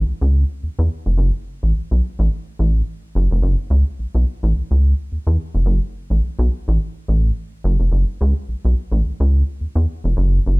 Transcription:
0.07 0.13 C#2 soft
0.21 0.44 C#2 medium
0.63 0.69 E2 soft
0.79 0.89 E2 medium
1.06 1.16 F1 medium
1.18 1.31 F#1 loud
1.63 1.73 A1 medium
1.76 1.82 B1 soft
1.91 2.01 B1 medium
2.19 2.29 A1 medium
2.59 2.82 A1 loud
3.15 3.28 F#1 loud
3.31 3.41 F1 loud
3.42 3.56 F#1 loud
3.70 3.84 C#2 medium
3.99 4.06 B1 medium
4.15 4.25 B1 medium
4.43 4.53 A1 medium
4.56 4.62 C#2 soft
4.71 4.94 C#2 medium
5.12 5.18 E2 medium
5.27 5.37 E2 medium
5.55 5.65 F1 medium
5.66 5.80 F#1 loud
6.10 6.21 A1 medium
6.23 6.30 B1 soft
6.39 6.49 B1 loud
6.68 6.78 A1 loud
7.08 7.31 A1 medium
7.64 7.77 F#1 loud
7.80 7.90 F1 medium
7.92 8.05 F#1 loud
8.21 8.34 C#2 loud
8.48 8.55 B1 medium
8.65 8.75 B1 medium
8.92 9.02 A1 medium
9.05 9.11 C#2 soft
9.20 9.43 C#2 medium
9.61 9.67 E2 soft
9.75 9.86 E2 medium
10.04 10.15 F1 medium
10.17 10.40 F#1 loud
10.46 10.59 F#1 loud

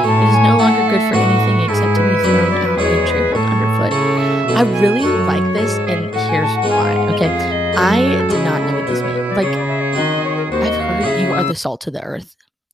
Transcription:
0.04 0.55 A2 medium
0.04 0.59 A2 medium
0.04 0.58 C#5 medium
0.04 0.35 A5 loud
0.34 0.61 G#5 loud
0.59 1.10 A3 medium
0.59 1.15 A3 medium
0.59 0.98 C#4 medium
0.59 0.99 E4 medium
0.59 1.12 A4 medium
0.59 0.89 F#5 loud
0.87 1.16 E5 medium
1.13 1.67 A2 medium
1.13 1.64 A2 medium
1.13 1.64 B3 soft
1.13 1.65 D4 soft
1.13 1.70 F#4 medium
1.13 1.65 F#4 medium
1.13 1.42 F#5 medium
1.68 2.22 G#2 medium
1.68 2.19 G#2 medium
1.68 2.76 E4 medium
1.68 1.74 A4 medium
1.73 1.97 G#4 loud
1.96 2.50 B4 loud
2.23 2.77 F#2 medium
2.23 2.75 F#2 medium
2.23 2.63 B3 soft
2.23 2.63 D4 soft
2.23 2.64 E4 medium
2.51 2.66 D5 loud
2.65 2.80 B4 medium
2.77 3.33 E2 medium
2.77 3.31 E2 medium
2.77 3.31 G#3 soft
2.77 3.31 B3 soft
2.77 3.31 E4 soft
2.77 3.35 G#4 medium
2.77 3.08 C#5 loud
3.06 3.37 B4 medium
3.06 3.11 C5 medium
3.33 3.90 A2 medium
3.33 3.87 A2 medium
3.33 4.47 A4 medium
3.33 3.85 C#5 medium
3.90 4.46 C#3 medium
3.90 4.43 C#3 medium
3.90 4.31 A3 soft
3.90 4.31 C#4 soft
3.90 4.32 E4 medium
3.90 4.19 C#5 medium
4.17 4.57 E5 medium
4.47 5.02 B2 medium
4.47 5.00 B2 medium
4.47 4.88 A3 soft
4.47 4.88 C#4 soft
4.47 4.89 E4 soft
4.74 5.01 G#5 medium
4.99 5.54 F#2 medium
4.99 5.55 A3 soft
4.99 5.55 C#4 soft
4.99 6.64 F#4 soft
4.99 5.60 C#5 medium
5.03 5.55 F#2 soft
5.03 5.29 A4 medium
5.32 5.85 C#5 medium
5.58 6.12 G#2 medium
5.58 6.09 G#2 soft
5.58 5.86 A4 medium
5.87 5.99 G#4 medium
5.87 5.94 E5 medium
6.13 6.67 A2 medium
6.13 6.64 A2 soft
6.13 6.67 F#4 medium
6.13 6.30 F#5 medium
6.29 6.41 G#5 medium
6.41 6.54 A5 medium
6.55 6.68 F#5 medium
6.62 7.71 G#3 soft
6.62 7.72 B3 soft
6.62 7.73 F4 soft
6.68 7.22 G#2 medium
6.68 7.19 G#2 soft
6.68 7.22 F4 medium
6.68 6.82 G#5 medium
6.83 6.94 F5 medium
6.95 7.01 F#5 medium
7.10 7.16 D#5 medium
7.23 7.79 F2 medium
7.23 7.74 F2 soft
7.23 7.76 G#4 medium
7.23 7.52 F5 medium
7.51 7.77 D#5 medium
7.73 8.28 A3 soft
7.73 8.29 C#4 soft
7.73 8.30 F#4 soft
7.77 8.32 F#2 medium
7.77 8.28 F#2 soft
7.77 8.34 A4 medium
7.77 7.83 D5 medium
8.04 8.21 C#5 medium
8.19 8.32 A4 medium
8.29 8.86 C#3 medium
8.29 8.84 G#3 soft
8.29 9.91 C#4 soft
8.29 9.92 E4 soft
8.29 9.42 E4 medium
8.29 8.37 A4 medium
8.33 8.84 C#3 soft
8.33 8.62 G#4 medium
8.60 8.72 A4 medium
8.73 8.89 C#5 medium
8.87 9.38 B2 soft
8.87 9.41 B2 medium
8.87 9.01 B4 medium
9.01 9.13 C#5 medium
9.14 9.20 B4 medium
9.28 9.41 D5 medium
9.42 9.92 C#3 soft
9.42 9.99 C#3 medium
9.42 10.49 G#4 medium
9.42 9.55 C#5 medium
9.55 9.61 D5 medium
9.68 9.82 E5 medium
9.80 9.95 C#5 medium
9.93 10.99 C4 soft
9.93 11.00 F#4 soft
9.93 10.22 D#5 medium
9.98 10.51 D#3 medium
9.98 10.47 D#3 medium
10.24 10.36 C#5 medium
10.37 10.43 A#4 medium
10.50 11.06 D#2 medium
10.50 11.01 D#2 soft
10.50 11.06 F#4 medium
10.50 10.66 C5 medium
10.64 10.81 D#5 medium
10.80 11.07 F5 medium
11.01 11.53 C#4 soft
11.01 11.53 E4 soft
11.01 11.40 G#4 medium
11.01 11.53 G#4 soft
11.05 11.53 C#3 medium
11.05 11.53 C#3 soft
11.05 11.33 E5 medium
11.31 11.53 E6 medium

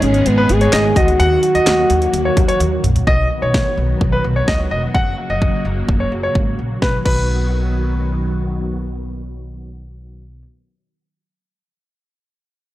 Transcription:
0.00 0.19 G#1 loud
0.00 3.04 D#3 medium
0.00 1.18 G#3 medium
0.00 1.18 B3 medium
0.00 0.28 C#4 loud
0.00 1.18 G#4 medium
0.00 closed hi-hat medium
0.14 closed hi-hat medium
0.26 0.42 G#1 loud
0.26 0.51 B3 loud
0.26 closed hi-hat medium
0.38 0.47 B4 medium
0.49 0.66 G#1 loud
0.49 0.98 G#4 loud
0.49 closed hi-hat medium
0.61 0.71 C#5 medium
0.61 closed hi-hat medium
0.73 0.89 G#1 loud
0.73 0.83 D#5 medium
0.73 snare loud
0.73 clap loud
0.73 closed hi-hat medium
0.96 1.13 C#2 medium
0.96 2.84 F#4 loud
0.96 1.06 D#5 medium
0.96 kick loud
0.96 closed hi-hat medium
1.08 closed hi-hat medium
1.19 1.36 D#2 loud
1.19 3.05 F#3 medium
1.19 3.05 A#3 medium
1.19 3.05 F#4 medium
1.19 1.39 F#5 loud
1.19 closed hi-hat medium
1.43 closed hi-hat medium
1.55 1.63 D#2 medium
1.55 1.88 D#5 medium
1.55 closed hi-hat medium
1.66 1.83 D#2 loud
1.66 snare loud
1.66 clap medium
1.66 closed hi-hat medium
1.90 2.06 D#2 loud
1.90 closed hi-hat medium
2.02 closed hi-hat medium
2.13 2.30 D#2 loud
2.13 closed hi-hat medium
2.25 2.35 C#5 medium
2.37 2.53 D#2 loud
2.37 kick medium
2.37 closed hi-hat medium
2.48 2.58 C#5 medium
2.48 closed hi-hat medium
2.60 2.77 D#2 loud
2.60 closed hi-hat medium
2.60 high tom medium
2.84 3.00 A#1 medium
2.84 closed hi-hat medium
2.84 mid tom loud
2.96 closed hi-hat medium
2.96 floor tom loud
3.07 3.24 B1 loud
3.07 4.93 D#3 medium
3.07 6.79 F#3 medium
3.07 4.93 B3 medium
3.07 6.78 F#4 medium
3.07 3.27 D#5 loud
3.07 kick loud
3.42 3.59 B1 medium
3.42 3.75 C#5 medium
3.54 kick loud
3.54 snare loud
3.77 3.94 B1 medium
4.01 4.17 B1 medium
4.01 kick loud
4.12 4.22 B4 medium
4.24 4.41 B1 loud
4.36 4.46 C#5 medium
4.48 4.64 C#2 medium
4.48 4.57 D#5 medium
4.48 kick loud
4.48 snare loud
4.71 4.88 E1 medium
4.71 4.81 D#5 medium
4.94 5.11 F#1 loud
4.94 6.80 C#3 medium
4.94 6.80 A#3 medium
4.94 5.14 F#5 medium
4.94 kick loud
5.30 5.46 F#1 medium
5.30 5.63 D#5 medium
5.42 kick loud
5.65 5.81 F#1 medium
5.89 6.05 F#1 medium
5.89 kick loud
6.00 6.10 C#5 medium
6.12 6.28 F#1 medium
6.23 6.33 C#5 medium
6.35 6.52 G#1 medium
6.35 kick loud
6.59 6.75 A#1 medium
6.82 6.95 B1 medium
6.82 10.18 D#3 medium
6.82 10.18 F#3 medium
6.82 10.18 B3 medium
6.82 10.18 F#4 medium
6.82 6.95 B4 medium
6.82 kick loud
6.82 snare medium
7.05 10.42 B1 medium
7.05 8.19 B4 medium
7.05 kick loud
7.05 crash medium

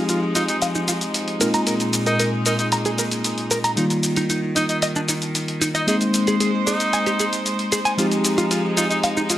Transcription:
0.00 1.37 F3 medium
0.00 1.39 F3 medium
0.00 1.37 G#3 medium
0.00 1.39 G#3 medium
0.00 1.37 C4 medium
0.00 1.38 D#4 medium
0.00 3.74 D#4 medium
0.00 1.38 G4 medium
0.09 0.19 F4 medium
0.09 closed hi-hat medium
0.09 shaker soft
0.35 0.44 D#4 medium
0.35 0.42 F4 medium
0.35 closed hi-hat medium
0.35 shaker medium
0.48 0.57 D#4 medium
0.48 closed hi-hat soft
0.48 shaker soft
0.62 0.66 F5 medium
0.62 closed hi-hat medium
0.62 shaker soft
0.75 0.79 D#4 medium
0.75 shaker soft
0.88 0.92 F4 medium
0.88 closed hi-hat medium
0.88 shaker medium
1.01 closed hi-hat soft
1.01 shaker soft
1.14 closed hi-hat medium
1.14 shaker soft
1.28 closed hi-hat soft
1.39 3.75 A#2 medium
1.39 3.74 G#3 medium
1.39 3.75 G#3 medium
1.39 3.74 A#3 medium
1.39 3.74 C4 medium
1.39 3.74 D#4 medium
1.39 3.75 F4 medium
1.39 1.47 A#4 medium
1.39 closed hi-hat medium
1.39 shaker medium
1.54 1.60 A#5 medium
1.54 closed hi-hat soft
1.54 shaker soft
1.67 1.74 A#4 medium
1.67 closed hi-hat medium
1.67 shaker soft
1.80 closed hi-hat soft
1.80 shaker soft
1.93 closed hi-hat medium
1.93 shaker medium
2.06 2.23 D#4 medium
2.06 2.13 A#4 medium
2.06 closed hi-hat soft
2.06 shaker soft
2.19 2.29 A#4 medium
2.19 closed hi-hat medium
2.19 shaker soft
2.46 2.54 D#4 medium
2.46 2.53 A#4 medium
2.46 closed hi-hat medium
2.46 shaker medium
2.59 2.67 D#4 medium
2.59 closed hi-hat soft
2.59 shaker soft
2.72 2.76 A#5 medium
2.72 closed hi-hat medium
2.72 shaker soft
2.85 2.89 G#4 medium
2.85 closed hi-hat soft
2.85 shaker soft
2.98 3.03 A#4 medium
2.98 closed hi-hat medium
2.98 shaker medium
3.11 closed hi-hat soft
3.11 shaker soft
3.24 closed hi-hat medium
3.24 shaker soft
3.38 closed hi-hat soft
3.51 3.58 A#4 medium
3.51 closed hi-hat medium
3.51 shaker medium
3.64 3.71 A#5 medium
3.64 closed hi-hat soft
3.64 shaker soft
3.76 5.85 D#3 medium
3.76 5.84 G3 medium
3.76 5.84 A#3 medium
3.76 3.84 D#4 medium
3.76 5.85 F4 medium
3.76 closed hi-hat medium
3.76 shaker soft
3.90 closed hi-hat soft
3.90 shaker soft
4.03 closed hi-hat medium
4.03 shaker medium
4.16 4.24 D#4 medium
4.16 closed hi-hat soft
4.16 shaker soft
4.30 4.40 D#4 medium
4.30 closed hi-hat medium
4.30 shaker soft
4.56 4.65 D#4 medium
4.56 4.63 D#4 medium
4.56 closed hi-hat medium
4.56 shaker medium
4.69 4.78 D#4 medium
4.69 closed hi-hat soft
4.69 shaker soft
4.82 4.87 D#5 medium
4.82 closed hi-hat medium
4.82 shaker soft
4.96 5.00 D4 medium
4.96 shaker soft
5.08 5.13 D#4 medium
5.08 closed hi-hat medium
5.08 shaker medium
5.22 closed hi-hat soft
5.22 shaker soft
5.35 closed hi-hat medium
5.35 shaker soft
5.48 closed hi-hat soft
5.61 5.68 D#4 medium
5.61 closed hi-hat medium
5.61 shaker medium
5.74 5.83 D#4 medium
5.74 5.81 D#5 medium
5.74 closed hi-hat soft
5.74 shaker soft
5.87 7.95 G#3 medium
5.87 7.96 G#3 medium
5.87 7.95 A#3 medium
5.87 7.95 C4 medium
5.87 5.96 D#4 medium
5.87 7.96 D#4 medium
5.87 5.95 G#4 medium
5.87 7.96 C5 medium
5.87 closed hi-hat medium
5.87 shaker soft
6.01 closed hi-hat soft
6.01 shaker soft
6.14 closed hi-hat medium
6.14 shaker medium
6.27 6.34 G#4 medium
6.27 closed hi-hat soft
6.27 shaker soft
6.40 6.50 G#4 medium
6.40 closed hi-hat medium
6.40 shaker soft
6.67 7.40 D#4 medium
6.67 6.74 G#4 medium
6.67 closed hi-hat medium
6.67 shaker medium
6.80 closed hi-hat soft
6.80 shaker soft
6.93 6.97 G#5 medium
6.93 closed hi-hat medium
6.93 shaker soft
7.06 7.10 G4 medium
7.06 closed hi-hat soft
7.06 shaker soft
7.19 7.24 G#4 medium
7.19 closed hi-hat medium
7.19 shaker medium
7.33 closed hi-hat soft
7.33 shaker soft
7.46 closed hi-hat medium
7.46 shaker soft
7.59 closed hi-hat soft
7.72 7.79 G#4 medium
7.72 closed hi-hat medium
7.72 shaker medium
7.85 7.92 G#5 medium
7.85 closed hi-hat soft
7.85 shaker soft
7.97 9.38 F3 medium
7.97 9.38 G#3 medium
7.97 9.38 C4 medium
7.97 9.38 D#4 medium
7.97 8.05 F4 medium
7.97 9.38 G4 medium
7.97 closed hi-hat medium
7.97 shaker soft
8.12 closed hi-hat soft
8.12 shaker soft
8.25 closed hi-hat medium
8.25 shaker medium
8.38 8.44 F4 medium
8.38 closed hi-hat soft
8.38 shaker soft
8.51 8.61 F4 medium
8.51 closed hi-hat medium
8.51 shaker soft
8.77 8.86 D#4 medium
8.77 8.84 F4 medium
8.77 closed hi-hat medium
8.77 shaker medium
8.90 8.99 D#4 medium
8.90 closed hi-hat soft
8.90 shaker soft
9.04 9.08 F5 medium
9.04 closed hi-hat medium
9.04 shaker soft
9.17 9.21 D#4 medium
9.17 shaker soft
9.30 9.34 F4 medium
9.30 closed hi-hat medium
9.30 shaker medium

